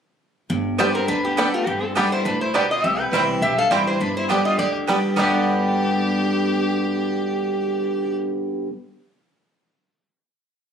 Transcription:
0.50 G1 G2
0.78 D3 G3 B3 D4 G4 C5 D5 G5
0.95 C4 A#4
1.08 D2 D3 D4 B4
1.25 B3 G4
1.37 D3 G3 B3 D4 G4 A4 D5 G5
1.54 A3 B3 F4 G4
1.67 G1 G2 B3 G4
1.83 C4 A4
1.95 D3 G3 B3 D4 G4 B4 D5 G5
2.12 E4 C5
2.25 D2 A2 D4 B4
2.41 E4 C5
2.54 B2 G3 B3 D4 G4 D5 G5
2.71 F4 D#5
2.84 C2 C3 G4 E5
3.00 B4 G5
3.12 C2 E3 G3 C4 E4 C5 G5
3.41 B1 G2 G4 E5
3.58 A4 F5
3.71 A1 E3 G3 C4 E4 G4 C5 D5 G5
3.87 E4 C5
4.00 G1 G2 D4 B4
4.16 E4 C5
4.29 D3 G3 B3 D4 G4 D5 G5
4.45 F4 D#5
4.58 D2 D3 G4 D5
4.87 D3 G3 B3 D4 G4 D5 G5
5.16 G1 G2 B2 D3 G3 B3 G4 D5 G5
5.21 D4 G4

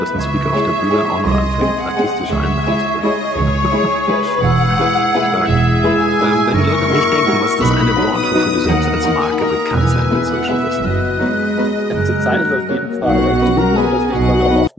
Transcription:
Already playing: B4 B5
0.18 C#2 G#4 E5 C#6
0.53 G#3 E4 G#4 C#5
0.90 G#3 E4 G#4 C#5
1.24 C2 G#4 D#5 C6
1.59 G#3 C4 G#4 D#5
1.78 F#5
1.96 G#3 C4 G#4 D#5
2.31 C#2 G#4 E5 C#6
2.66 G#3 E4 G#4 C#5
3.02 G#3 E4 G#4 C#5 D#5
3.35 C#2 G#4 C#5 C#6
3.72 G#3 E4 G#4 C#5
4.07 G#3 E4 G#4 B4 C#5
4.42 E1 E2 G#3 E4 G#4 F#5 E6
4.79 G#3 E4 G#4 B4
5.14 G#3 E4 G#4 B4
5.47 E1 E2 G#4 E5 E6
5.83 G#3 E4 G#4 B4
6.00 G#5
6.19 G#3 E4 G#4 B4
6.53 F#1 F#2 A#3 E4 A#4 C#6 E6
6.90 G#3 E4 F#4 A#4
7.26 G#3 E4 F#4 A#4
7.61 B1 B2 B3 D#4 B4 B5 D#6
7.96 F#3 D#4 F#4 B4
8.16 D#6
8.33 F#3 D#4 F#4 B4
8.67 D#2 A#3 A#4 F#5 D#6
9.02 D#3 D#4 F#4 A#4
9.21 G#5
9.32 B5
9.39 D#3 D#4 F#4 A#4 A#5 D#6
9.74 E1 E2 B3 E4 B4 G#5 E6
10.10 G#3 B3 E4 G#4
10.30 F#5
10.47 G#3 B3 E4 G#4 B4 E5 E6
10.83 F#1 F#2 F#4 B4 D#5 F#6
11.19 F#3 G#3 B3 D#4 B4
11.57 F#3 B3 D#4 B4
11.93 F#1 F#2 A#4 F#6
12.29 F#3 A#3 C#4 C#5
12.68 F#3 A#3 C#4 C#5
12.85 A#3
13.02 B1 B2 D#4 F#4 F#5
13.39 B3 C#4 B4 D#5
13.58 A#4 A#5
13.77 B3 G#4 B4 D#5 G#5
14.10 B1 B2 D#4 F#4 F#5
14.48 B3 D#4 B4 D#5

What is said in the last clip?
dass ein Speaker auf der Bühne auch noch anfängt, artistische Einlagen zu bringen. Stark. Ähm, wenn die Leute an dich denken, was ist das eine Wort, wofür du selbst als Marke bekannt sein willst oder schon bist? Zurzeit ist auf jeden Fall äh, Dundu, dass ich quasi auch oft